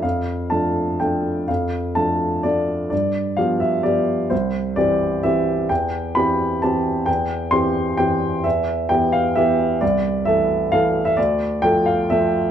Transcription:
X:1
M:3/4
L:1/16
Q:1/4=129
K:C
V:1 name="Upright piano"
f4 a4 g4 | f4 a4 d4 | d4 f2 e2 d4 | c4 d4 e4 |
g4 b4 a4 | g4 c'4 g4 | e4 g2 f2 e4 | d4 e4 f3 e |
d4 g2 f2 e4 |]
V:2 name="Upright piano"
F,,4 [F,A,D]4 [F,A,D]4 | F,,4 [F,A,D]4 [F,A,D]4 | G,,4 [F,B,G]4 [F,B,G]4 | C,,4 [E,CG]4 [E,CG]4 |
E,,4 [E,CG]4 [E,CG]4 | E,,4 [E,CG]4 [E,CG]4 | E,,4 [E,B,G]4 [E,B,G]4 | C,,4 [E,A,A]4 [E,A,A]4 |
D,,4 [F,A,A]4 [F,A,A]4 |]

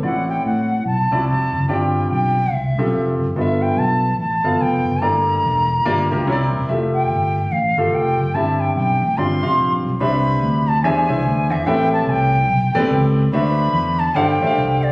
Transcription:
X:1
M:4/4
L:1/8
Q:"Swing" 1/4=144
K:Gmix
V:1 name="Bansuri"
^f g f2 a2 a2 | g2 g2 e3 z | e g a2 a2 g2 | _b6- b z |
e g3 f2 g2 | a g g2 c'3 z | b3 a ^g3 e | g a g4- g z |
b3 a g3 d |]
V:2 name="Grand piano"
[CEF^Fd]3 z2 [CE=F^Fd]2 z | [CFGd]3 z2 [CFGA]2 z | [B,FA_e=e]3 z2 [B,FAf]2 z | [A,_B,Ed]3 z [B,FGd] [B,FG_Bg] [CEB_d=de]2 |
[A,FGe]3 z2 [A,FGA]2 z | [CEGe]3 z [CFGd] [CFGf]2 z | [DGBce]3 z [DG^G^Be] [DEGBe]2 z | [CGABe]3 z2 [B,CGABd]2 z |
[D^FBce]3 z [DGAc=f] [DGAcef]2 z |]
V:3 name="Grand piano" clef=bass
A,,3 z4 z | G,,3 z4 z | G,,3 z4 z | G,,3 z G,,2 C,2 |
z8 | G,,3 z G,,3 z | C,3 z E,3 z | A,,3 z4 z |
D,3 z G,,3 z |]
V:4 name="Fingered electric bass" clef=bass
A,,,2 A,,2 B,,, C,, F,,, ^F,,, | G,,,2 B,,,2 C,, B,,, F,,, ^F,,, | G,,,2 B,,,2 A,,, G,,, F,,, ^F,,, | G,,,2 E,,,2 G,,, D,, C,, E,,, |
F,,,2 G,,,2 A,,, G,,, F,,, ^F,,, | G,,,2 B,,, A,,, G,,, F,,, _B,,, =B,,, | C,,2 D,,2 E,, ^B,,, D,, E,, | A,,,2 C,,2 B,,, A,,, _D,,2 |
D,,2 E,,2 G,,, A,,, C,,2 |]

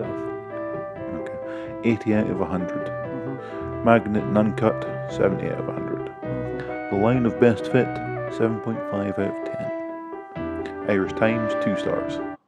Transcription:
X:1
M:9/8
L:1/16
Q:3/8=87
K:Em
V:1 name="Clarinet"
G4 d4 c8 z2 | G4 d4 B3 A G4 z2 | G4 d4 B3 A G4 z2 | B4 f4 ^d B4 f4 =d |
G4 d4 e8 z2 | G8 d8 z2 |]
V:2 name="Grand piano"
E2 G2 E2 G2 E2 G2 E2 E2 G2 | E2 G2 D2 G2 E2 G2 E2 E2 G2 | E2 G2 E2 G2 E2 G2 E2 E2 G2 | ^D2 F2 D2 F2 D2 F2 D2 D2 F2 |
E2 G2 D2 G2 E2 G2 E2 E2 G2 | E2 G2 D2 G2 E2 G2 E2 E2 G2 |]
V:3 name="French horn"
z16 z2 | z16 z2 | z16 z2 | z16 z2 |
z16 z2 | D16- D2 |]
V:4 name="Woodwind section"
z16 z2 | z16 z2 | z16 z2 | z16 z2 |
z16 z2 | [E,DG]16- [E,DG]2 |]
V:5 name="Upright bass" clef=bass
A,,,6 A,,,2 A,,,6 A,,2 z2 | E,,,2 z4 E,,,2 A,,,4- A,,, E,,,2 E,,3 | C,,6 C,,2 C,,6 C,2 z2 | B,,,2 z4 B,,,2 ^D,,4- D,, B,,,2 B,,3 |
z16 z2 | E,,2 z4 E,,2 A,,4- A,, E,,2 E,3 |]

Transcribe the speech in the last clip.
of. okay, eighty out of 100 Magnet and Uncut, seventy out of 100 The Line of Best Fit, seven point five out of ten. Irish Times, two stars.